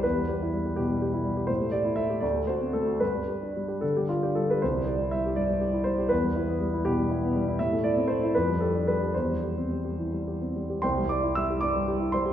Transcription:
X:1
M:6/8
L:1/16
Q:3/8=78
K:C
V:1 name="Grand piano"
B6 G6 | c2 d2 e2 d2 c2 A2 | B6 A G F G A B | c2 d2 e2 d4 c2 |
B6 G6 | e2 d2 c2 B2 A2 B2 | c8- c2 z2 | [cgc']2 [dd']2 [ee']2 [dd']4 [cc']2 |]
V:2 name="Grand piano"
E,, G, G E G, G B,, G, G E G, G | A,, A, G E A, G D,, A, ^F C A, F | G,, G, G D G, G D, G, G D G, G | C,, G, G E G, G G,, G, G E G, G |
E,, G, E B, G, E B,, G, E B, G, E | A,, A, E C A, E F,, G, G D G, G | E,, G, G C G, G E, G, G C G, G | C,, G, G E G, G G,, G, G E G, G |]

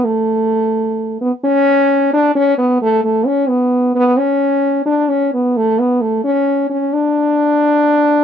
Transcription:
X:1
M:6/8
L:1/8
Q:3/8=87
K:Dlyd
V:1 name="French horn"
A,4- A, B, | C3 D C B, | A, A, C B,2 B, | C3 D C B, |
A, B, A, C2 C | D6 |]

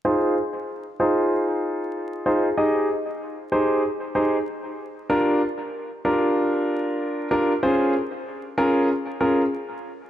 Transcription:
X:1
M:4/4
L:1/8
Q:"Swing 16ths" 1/4=95
K:Fm
V:1 name="Grand piano"
[EFAc] z2 [EFAc]4 [EFAc] | [EGAe] z2 [EGAc] z [EGAc] z2 | [=DFGB] z2 [DFGB]4 [DFGB] | [DFAc] z2 [DFAB] z [DFAB] z2 |]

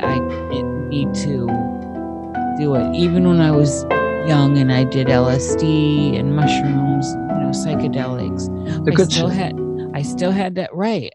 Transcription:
X:1
M:12/8
L:1/8
Q:3/8=45
K:Em
V:1 name="Felt piano"
c B2 g2 f e2 d c3 | B A2 f2 e ^d4- d z |]
V:2 name="Felt piano" clef=bass
E,, B,, G, B, E B, E,, C, E, A, E A, | E,, E, [G,E] C,, E, [G,E] B,,, F,, ^D, B, F B, |]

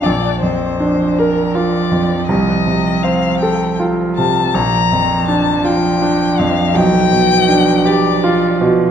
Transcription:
X:1
M:6/8
L:1/8
Q:3/8=54
K:Bb
V:1 name="Violin"
d c2 B d2 | e2 f g z a | b2 a g2 f | g3 d2 z |]
V:2 name="Grand piano" clef=bass
B,,, F,, D B F F,, | C,, C, C A F C, | B,,, F,, D F D F,, | =B,,, =B,, D G F B,, |]
V:3 name="Cello" clef=bass
F,6- | F,6 | F,6- | F,6 |]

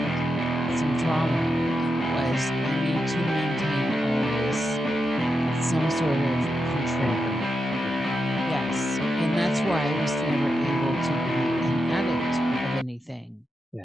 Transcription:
X:1
M:4/4
L:1/8
Q:1/4=94
K:Em
V:1 name="Distorted electric guitar" clef=bass
[E,,B,,E,] [E,,B,,E,] [E,,B,,E,] [E,,B,,E,] [E,,B,,E,] [E,,B,,E,] [E,,B,,E,] [C,G,C] | [C,G,C] [C,G,C] [C,G,C] [C,G,C] [D,A,D] [D,A,D] [D,A,D] [D,A,D] | [E,,B,,E,] [E,,B,,E,] [E,,B,,E,] [E,,B,,E,] [E,,B,,E,] [E,,B,,E,] [E,,B,,E,] [C,G,C] | [C,G,C] [C,G,C] [C,G,C] [C,G,C] [D,A,D] [D,A,D] [D,A,D] [D,A,D] |
[E,,B,,E,] [E,,B,,E,] [E,,B,,E,] [E,,B,,E,] [E,,B,,E,] [E,,B,,E,] [E,,B,,E,] [C,G,C] |]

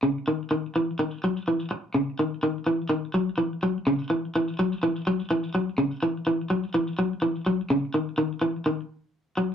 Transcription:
X:1
M:4/4
L:1/8
Q:"Swing 16ths" 1/4=126
K:C#m
V:1 name="Clean electric guitar" clef=bass
C, D, D, E, D, F, E, z | C, D, D, E, D, F, E, F, | C, E, E, F, E, F, E, F, | C, E, E, F, E, F, E, F, |
C, D, D, E, D, z2 F, |]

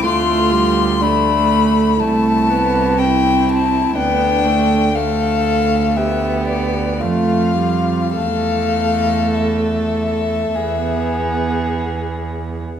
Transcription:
X:1
M:4/4
L:1/8
Q:1/4=59
K:Ddor
V:1 name="Violin"
c'2 b2 a2 g a | g2 f2 e d f2 | f2 e4 z2 |]
V:2 name="Violin"
F2 D2 E2 E2 | D2 A2 G2 F2 | A4 ^G4 |]
V:3 name="Viola"
A, G, A,2 A, B, C2 | B, A, A,2 B,2 A, G, | A,4 B,4 |]
V:4 name="Cello" clef=bass
D,,4 C,,4 | D,,6 F,,2 | E,,4 E,,4 |]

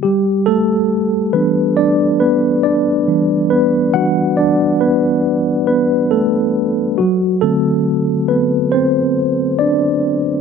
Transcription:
X:1
M:4/4
L:1/16
Q:"Swing 16ths" 1/4=69
K:Em
V:1 name="Tine electric piano"
[G,G]2 [A,A]4 [B,B]2 [Dd]2 [B,B]2 [Dd]3 z | [B,B]2 [Ff]2 [Dd]2 [B,B]4 [B,B]2 [A,A]3 z | [F,F]2 [A,A]4 [B,B]2 [Cc]4 [Dd]3 z |]
V:2 name="Tine electric piano" clef=bass
z6 [E,G,D]8 [E,G,D]2 | z2 [E,G,D]6 z8 | z2 [D,F,C]12- [D,F,C]2 |]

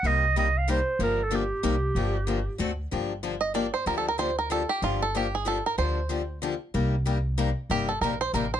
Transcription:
X:1
M:3/4
L:1/8
Q:"Swing" 1/4=188
K:Gm
V:1 name="Clarinet"
e2 e f c2 | B A G4- | G4 z2 | z6 |
z6 | z6 | z6 | z6 |
z6 |]
V:2 name="Five-string banjo"
z6 | z6 | z6 | z3 e d c |
(3B A B c B A G | F A G _A =A B | c4 z2 | z6 |
G A B c B c |]
V:3 name="Steel-string acoustic guitar"
[C,G,B,EG] z [C,G,B,EG] z [C,G,B,EG] z | [D,F,B,DG] z [D,F,B,DG] z [C,G,B,EG] z | [D,F,B,DG] z [D,F,B,DG] z [D,A,C^FA] z | [D,F,B,DG] z [D,F,B,DG] z [D,F,B,DG] z |
[D,F,B,DG] z [D,F,B,DG] z [D,F,B,DG] z | [D,F,B,DG] z [D,F,B,DG] z [D,F,B,DG] z | [D,F,B,DG] z [D,F,B,DG] z [D,F,B,DG] z | [C,G,B,EG] z [C,G,B,EG] z [C,G,B,EG] z |
[C,G,B,EG] z [C,G,B,EG] z [C,G,B,EG] z |]
V:4 name="Upright bass" clef=bass
C,,6 | G,,,4 C,,2 | G,,,4 D,,2 | G,,,6 |
D,,6 | G,,,6 | D,,6 | C,,6 |
G,,,2 B,,,2 A,,,2 |]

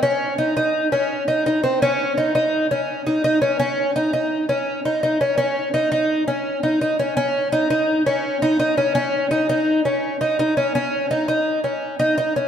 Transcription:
X:1
M:5/4
L:1/8
Q:1/4=168
K:Db
V:1 name="Twelve-string acoustic guitar"
D2 E E2 D2 E E C | D2 E E2 D2 E E D | D2 E E2 D2 E E D | D2 E E2 D2 E E D |
D2 E E2 D2 E E D | D2 E E2 D2 E E D | D2 E E2 D2 E E D |]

